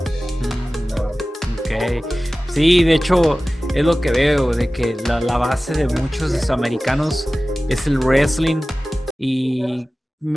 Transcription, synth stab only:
X:1
M:4/4
L:1/16
Q:"Swing 16ths" 1/4=132
K:Fm
V:1 name="Synth stab"
[EGAc] [EGAc]6- [EGAc] [EGAc]2 [EGAc] z2 [EGAc] z [EGAc] | z [EGAe] z6 z [EGAc] z2 [EGAc] z2 [DFAc]- | [DFAc] [DFAc]6- [DFAc] [DFAc]2 [DFAc] z2 [DFAc] z [DFAc] | z [DFAd] z6 z [DFAc] z4 [EGAf] [EGAc]- |
[EGAc] [EGAc]6- [EGAc] [EGAc]2 [EGAc] z2 [EGAc] z [EGAc] |]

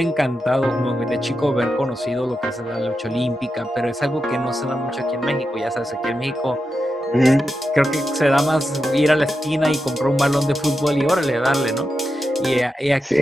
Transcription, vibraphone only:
X:1
M:4/4
L:1/16
Q:"Swing 16ths" 1/4=133
K:Bbm
V:1 name="Vibraphone"
e2 z e2 z e2 z e2 z d z c2 | z e2 z e2 z2 c2 z e2 z e z | f2 z f2 z f2 z f2 z e z c2 | z f2 z f2 z2 e2 z c2 z B z |
e2 z e2 z e2 z e2 z d z c2 | z e2 z e2 z2 c2 z e2 z e z | d2 z d2 z d2 z d2 z c z B2 |]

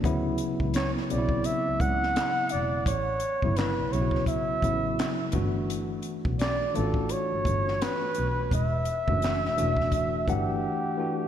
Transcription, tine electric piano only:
X:1
M:4/4
L:1/16
Q:"Swing 16ths" 1/4=85
K:Edor
V:1 name="Tine electric piano"
[C,F,B,E]4- [C,F,B,E] z [C,F,B,=CE]6- [^C,F,B,=CE] z3 | z3 [C,F,B,E]3 [C,F,B,EF]3 z [C,F,B,E]3 z [E,A,DF]2- | [E,A,DF]4- [E,A,DF] z [E,A,D=F^F]6- [E,A,D=F^F] z3 | z3 [E,A,DF]3 [E,A,DF]3 z [E,A,Df]3 z [E,A,DF]2 |]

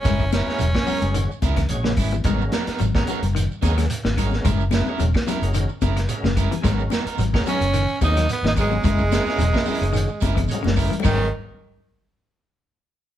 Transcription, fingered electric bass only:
X:1
M:4/4
L:1/16
Q:"Swing 16ths" 1/4=109
K:G#m
V:1 name="Fingered electric bass" clef=bass
F,,,3 z E,,, z2 F,,,2 z C,,2 A,,,2 G,,,2 | G,,,2 z2 G,,,2 z F,,,2 z D,,2 z G,,,3 | F,,,3 z E,,, z2 F,,,2 z F,,,2 z F,,,2 z | G,,,2 z2 G,,,2 z F,,,2 z D,,2 z G,,,3 |
F,,,3 z E,,, z2 F,,,2 z F,,,2 z F,,,2 z | G,,,2 z12 z2 |]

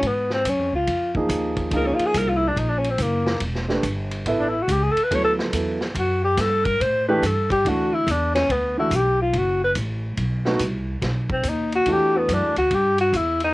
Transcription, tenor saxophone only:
X:1
M:4/4
L:1/16
Q:"Swing" 1/4=142
K:Amix
V:1 name="Tenor saxophone"
B,2 =C2 ^C2 ^E4 z6 | ^A C ^E ^G A E =E D _E D C =C ^A,4 | z8 z D E F G ^G A B | c A z6 F2 G2 A2 _B2 |
=c2 B2 A2 G2 F2 E2 D2 ^C2 | [K:G] B,2 E2 G2 =F2 ^F2 B2 z4 | z8 z2 C2 ^D2 F2 | G2 B,2 D2 F2 G2 F2 E2 _E2 |]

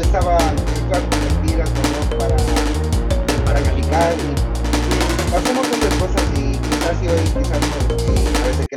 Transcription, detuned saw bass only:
X:1
M:4/4
L:1/16
Q:1/4=166
K:Ebdor
V:1 name="Detuned saw bass" clef=bass
B,,,12 A,,,2 F,,2 | B,,,12 A,,,2 E,,2 | B,,,8 E,,6 D,,2 | B,,,8- B,,, E,, B,,,2 z4 |
B,,,12 A,,,2 G,,2 | B,,,12 A,,,2 E,,2 |]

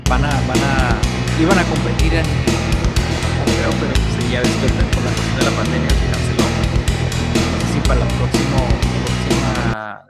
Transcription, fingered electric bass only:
X:1
M:4/4
L:1/8
Q:1/4=123
K:E
V:1 name="Fingered electric bass" clef=bass
B,,,2 B,,,2 B,,, B,,, B,,, B,,, | E,,,2 E,,,2 E,,, E,,, E,,, B,,, | A,,,2 A,,,2 A,,, A,,, A,,, D,, | E,,,2 E,,,2 E,,, E,,, E,,, ^A,,, |
B,,,2 B,,,2 B,,, B,,, B,,, B,,, |]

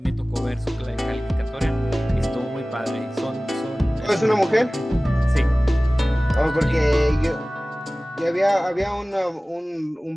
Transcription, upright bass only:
X:1
M:4/4
L:1/16
Q:"Swing 16ths" 1/4=96
K:Amix
V:1 name="Upright bass" clef=bass
A,,,8 z2 A,,,3 E,,, z2 | z8 A,,, z6 A,,, | B,,,8 z2 B,,,3 F,,, z2 | z8 B,,, z4 z D,, z |]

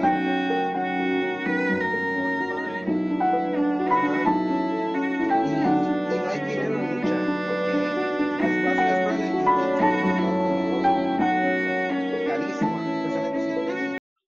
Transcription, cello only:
X:1
M:4/4
L:1/8
Q:1/4=86
K:F#phr
V:1 name="Cello"
F2 F2 B ^A3 | E2 D F E2 F E | D2 C B, D4 | F2 E D F E3 |
F2 C D E2 E F |]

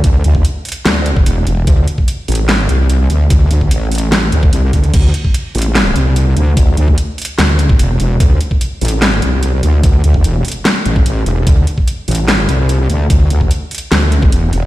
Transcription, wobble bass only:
X:1
M:4/4
L:1/8
Q:1/4=147
K:Cmix
V:1 name="Wobble bass" clef=bass
D,, D,, z2 D,,2 E,,, E,,, | D,, z2 A,,,2 C,,2 D,, | D,, D,, A,,,3 D,, C,, D,, | D,, z2 A,,,2 C,,2 D,, |
D,, D,, z2 D,,2 E,,, E,,, | D,, z2 A,,,2 C,,2 D,, | D,, D,, E,,, z2 A,,,2 E,,, | D,, z2 A,,,2 C,,2 D,, |
D,, D,, z2 D,,2 E,,, E,,, |]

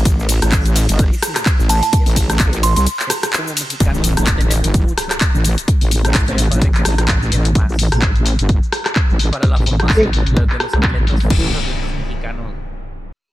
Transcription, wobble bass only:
X:1
M:4/4
L:1/16
Q:"Swing 16ths" 1/4=128
K:Am
V:1 name="Wobble bass" clef=bass
A,,,3 A,,,4 G,,,2 z4 A,,,2 z | z A,,,3 A,,,3 C,, z8 | A,,,3 A,,,4 G,,,2 z4 A,,,2 z | z A,,,3 A,,,3 A,,,3 A,,,4 A,,,2 |
A,,,3 A,,,4 G,,,2 z4 A,,,2 z | z A,,,3 A,,,3 A,,,2 z2 C,,2 A,,,3 | A,,,2 z12 z2 |]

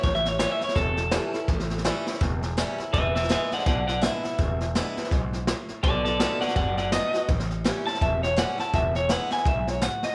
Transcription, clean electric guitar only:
X:1
M:4/4
L:1/8
Q:"Swing" 1/4=166
K:Emix
V:1 name="Clean electric guitar"
(3c e c (3c e c A4- | A2 z6 | [Be] [Be] [Be] [df] [df] [df] e2- | e2 z6 |
[Ad] [Ad] [Ad] [df] [df] [df] ^d2 | z3 a e c f a | e c f g e c f ^d |]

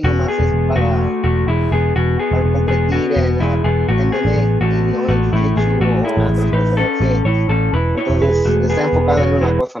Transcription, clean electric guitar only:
X:1
M:4/4
L:1/8
Q:1/4=125
K:E
V:1 name="Clean electric guitar"
[B,F] [B,G]2 [A,F]2 [A,F] [G,E] [B,G] | [B,F] [B,G]2 [B,G] [B,F]2 [G,E] [B,G] | [A,F] [B,G]2 [A,F]2 [A,F] [A,E] [B,G] | [A,F] [G,E]2 [DB] [CA]2 [Ec] [CA] |
[EB] [Ec] [EB] [A,F] [B,G]2 [B,F] [G,E] |]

